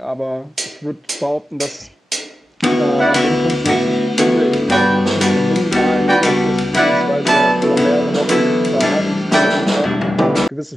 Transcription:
0.58 closed hi-hat
1.09 closed hi-hat
1.60 closed hi-hat
2.12 closed hi-hat
2.62 upright bass D2, hollow-body jazz guitar D3 B3 E4 F#4, ride
2.99 trumpet section E4 B4 D5 F#5
3.14 hollow-body jazz guitar D3 B3 E4 F#4, hi-hat pedal, ride
3.50 ride
3.65 upright bass A2, hollow-body jazz guitar D3 B3 E4, ride
3.69 hollow-body jazz guitar F#4
4.17 hollow-body jazz guitar D3 B3 E4 F#4, grand piano B3 E4 F#4 A4, hi-hat pedal, ride
4.53 kick, ride
4.68 upright bass G2, hollow-body jazz guitar G3 B3 D4 F#4, trumpet section F#4 B4 D5 G5, ride
5.06 snare
5.21 hollow-body jazz guitar G3 B3 D4 F#4, hi-hat pedal, ride
5.37 upright bass B2
5.54 upright bass F#2, ride
5.71 upright bass D2, hollow-body jazz guitar G3 B3 D4 F#4, ride
6.08 trumpet section F#4 B4 D5 G5
6.23 upright bass C#2, hollow-body jazz guitar G3 B3 D4 F#4, hi-hat pedal, ride
6.58 ride
6.74 upright bass D2, hollow-body jazz guitar D3 F#3 B3 E4, trumpet section E4 B4 D5 F#5, ride
7.25 hollow-body jazz guitar D3 F#3 B3 E4, trumpet section E4 B4 D5 A5, hi-hat pedal, ride
7.62 grand piano B3 E4 F#4 A4, ride
7.77 upright bass A1, hollow-body jazz guitar D3 F#3 B3 E4, ride
8.13 snare
8.29 hollow-body jazz guitar D3 F#3 B3 E4, grand piano B3 E4 F#4 A4, hi-hat pedal, ride
8.65 ride
8.80 upright bass A1, hollow-body jazz guitar A2 G3 D4 E4, ride
9.31 hollow-body jazz guitar A2 G3 D4 E4, trumpet section E4 A4 D5 G5, snare, hi-hat pedal
9.49 snare
9.67 muted upright bass stroke, snare
9.82 upright bass E1, hollow-body jazz guitar A2 G3 D4 E4, floor tom
10.01 floor tom
10.18 grand piano B3 D4 E4 G4, mid tom
10.35 upright bass C#2, hollow-body jazz guitar A2 G3 D4 E4, snare, hi-hat pedal

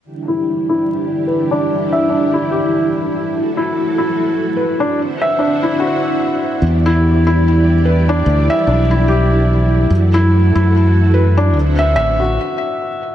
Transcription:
0.04 string machine D4 E4 G4
0.28 felt piano E4
0.69 felt piano E4
1.27 felt piano B4
1.51 felt piano D4
1.93 felt piano E5
2.10 felt piano D4
2.34 felt piano E4
2.51 felt piano G4
3.33 string machine F#4 A4
3.57 felt piano E4
3.98 felt piano E4
4.56 felt piano B4
4.80 felt piano D4
4.97 string machine D4 C5 E5 F#5
5.22 felt piano E5
5.39 felt piano D4
5.63 felt piano E4
5.80 felt piano F#4
6.62 fingered electric bass E2, string machine E4 G4 D5
6.86 felt piano E4
7.27 felt piano E4
7.85 felt piano B4
8.09 felt piano D4
8.26 fingered electric bass D2
8.50 felt piano E5
8.67 fingered electric bass B1, felt piano D4
8.91 felt piano E4
9.08 felt piano G4
9.90 fingered electric bass F#2, string machine F#4 A4
10.14 felt piano E4
10.55 fingered electric bass F#2, felt piano E4
11.14 felt piano B4
11.37 felt piano D4
11.55 fingered electric bass D2, string machine D4 C5 E5 F#5
11.79 felt piano E5
11.96 fingered electric bass A1, felt piano E5
12.20 felt piano F#4

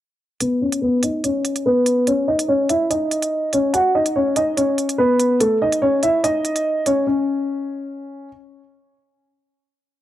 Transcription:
0.40 grand piano B3 B4, closed hi-hat
0.61 grand piano C#4 C#5
0.72 closed hi-hat
0.82 grand piano B3 B4
1.03 grand piano D#4 D#5, closed hi-hat
1.24 grand piano C#4 C#5, closed hi-hat
1.45 closed hi-hat
1.56 closed hi-hat
1.66 grand piano B3 B4
1.86 closed hi-hat
2.07 grand piano C#4 C#5, closed hi-hat
2.28 grand piano D#4 D#5
2.39 closed hi-hat
2.48 grand piano C#4 C#5
2.69 grand piano E4 E5, closed hi-hat
2.90 grand piano D#4 D#5, closed hi-hat
3.11 closed hi-hat
3.22 closed hi-hat
3.53 grand piano C#4 C#5, closed hi-hat
3.74 grand piano F#4 F#5, closed hi-hat
3.95 grand piano D#4 D#5
4.06 closed hi-hat
4.16 grand piano C#4 C#5
4.36 grand piano D#4 D#5, closed hi-hat
4.57 grand piano C#4 C#5, closed hi-hat
4.78 closed hi-hat
4.89 closed hi-hat
4.98 grand piano B3 B4
5.20 closed hi-hat
5.40 grand piano A3 A4, closed hi-hat
5.62 grand piano D#4 D#5
5.72 closed hi-hat
5.82 grand piano C#4 C#5
6.03 grand piano E4 E5, closed hi-hat
6.24 grand piano D#4 D#5, closed hi-hat
6.45 closed hi-hat
6.56 closed hi-hat
6.86 grand piano C#4 C#5, closed hi-hat
7.07 grand piano C#4

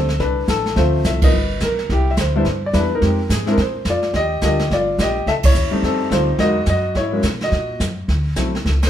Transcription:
Already playing: upright bass D2, grand piano A4 C5
0.09 snare
0.19 upright bass C2, grand piano D4 B4, brush sweep, kick, snare
0.48 upright bass A1, grand piano A4, kick, snare, hi-hat pedal
0.66 snare
0.75 upright bass D2, grand piano F3 A3 C4 C5 E5, brush sweep, kick, snare
0.79 grand piano F4
1.04 upright bass C2, grand piano E5, kick, snare, hi-hat pedal
1.22 grand piano F3 A#3 B3 D#4 B4 D#5, kick, ride
1.33 upright bass G1, brush sweep
1.60 upright bass B1, grand piano A#4, kick, snare, hi-hat pedal
1.79 snare
1.89 upright bass C2, grand piano E4 G4, brush sweep, kick, snare
2.11 grand piano E5
2.17 upright bass D2, grand piano C5, kick, snare, hi-hat pedal
2.36 grand piano G3 B3 D4 E4 C5
2.45 upright bass G2, brush sweep, kick, snare
2.66 grand piano D5
2.73 upright bass E2, grand piano G3 B3 D4 E4 B4, kick, snare, hi-hat pedal
2.95 grand piano D#4 A#4
3.00 upright bass F2, grand piano G#3 C4 D#4 G4, brush sweep, kick, snare
3.29 upright bass G#2, grand piano G#4, kick, snare, hi-hat pedal
3.46 grand piano G#3 C4 D4 E4, snare
3.52 grand piano A#4
3.57 upright bass A#2, grand piano G#4 C5, brush sweep, kick, snare
3.85 upright bass F2, kick, snare, hi-hat pedal
3.90 grand piano F4 D5
4.03 snare
4.13 upright bass D#2, grand piano G4 D#5, brush sweep, kick, snare
4.41 upright bass D2, grand piano G3 A#3 D4 F4 G4 D#5, kick, snare, hi-hat pedal
4.59 snare
4.70 upright bass G1, grand piano D5, brush sweep, kick, snare
4.74 grand piano F4
4.98 upright bass A#1, grand piano G4 D#5, kick, snare, hi-hat pedal
5.26 upright bass C#2, grand piano A4 E5, brush sweep, kick, snare
5.43 grand piano E4 C#5, kick, ride
5.54 upright bass D#2, hi-hat pedal
5.71 grand piano G3 A3 C4 D#4, muted upright bass stroke
5.82 upright bass F2, grand piano C4 A4, brush sweep, kick, snare
6.11 upright bass D2, grand piano G3 A3 C4 F4 C5, kick, snare, hi-hat pedal
6.15 grand piano D#4
6.38 upright bass E2, grand piano F#3 G#3 A#3 D#4 D#5, brush sweep, kick, snare
6.43 grand piano F#4
6.66 upright bass F#2, grand piano D#5, kick, snare, hi-hat pedal
6.71 grand piano F#4
6.95 upright bass G#2, grand piano E4 C#5, brush sweep, kick, snare
7.12 grand piano F#3 G#3 A#3 C#4
7.23 upright bass B2, kick, snare, hi-hat pedal
7.41 grand piano D#5, snare
7.45 grand piano F#4
7.52 upright bass A#2, brush sweep, kick, snare
7.80 upright bass F#2, kick, snare, hi-hat pedal
8.08 upright bass D2, brush sweep, kick, snare
8.36 upright bass B1, grand piano F#3 A3 C4 E4, kick, snare, hi-hat pedal
8.55 snare
8.65 upright bass C#2, brush sweep, kick, snare
8.82 snare, ride

